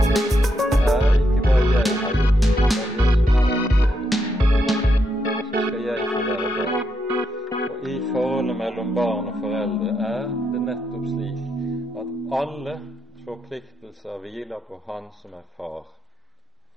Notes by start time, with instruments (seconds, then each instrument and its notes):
Already playing: sub bass A1, tonewheel organ A3 C#4 G#4, analog synth pad A3 C#4 G#4
0.02 shaker
0.16 steel pan G#4, snare, closed hi-hat
0.30 tonewheel organ A3 C#4 G#4, kick, shaker
0.44 cross-stick, closed hi-hat, shaker
0.59 steel pan C#5, shaker
0.72 sub bass E1, tonewheel organ A3 C#4 G#4, kick, closed hi-hat, high timbale, shaker
0.87 steel pan A4, shaker
1.00 sub bass F#1, tonewheel organ A3 F#4 G#4, analog synth pad A3 F#4 G#4, kick
1.44 sub bass A1, tonewheel organ A3 F#4 G#4, kick
1.57 cross-stick
1.85 tonewheel organ A3 F#4 G#4, snare
2.13 sub bass G#1, tonewheel organ B3 F#4 G#4, analog synth pad B4, kick
2.42 snare
2.57 sub bass G#1, tonewheel organ B3 F#4 G#4
2.70 snare
2.98 sub bass A1, tonewheel organ B3 F#4 G#4
3.27 analog synth pad F#3 B3 D#4, tonewheel organ B3 D#4 F#4, kick
3.70 tonewheel organ B3 D#4 F#4, kick
3.84 cross-stick
4.12 snare
4.40 tonewheel organ A3 C#4 G#4, analog synth pad A3 C#4 G#4, kick
4.69 snare
4.83 tonewheel organ A3 C#4 G#4, kick
5.25 tonewheel organ A3 C#4 G#4
5.53 tonewheel organ A3 F#4 G#4, analog synth pad F#4
5.96 tonewheel organ A3 F#4 G#4
6.38 tonewheel organ A3 F#4 G#4
6.66 tonewheel organ B3 F#4 G#4, analog synth pad B4
7.10 tonewheel organ B3 F#4 G#4
7.51 tonewheel organ B3 F#4 G#4
7.80 analog synth pad F#3 B3 D#4
8.93 analog synth pad G#3 A3 C#4
10.06 analog synth pad C#3 B3 E4